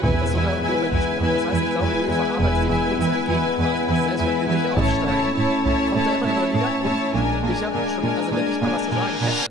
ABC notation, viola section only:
X:1
M:4/4
L:1/8
Q:1/4=101
K:Emix
V:1 name="Viola section"
E E E E E E E E | E E E E E E E E | E E E E E E E E | D D D D D D D D |]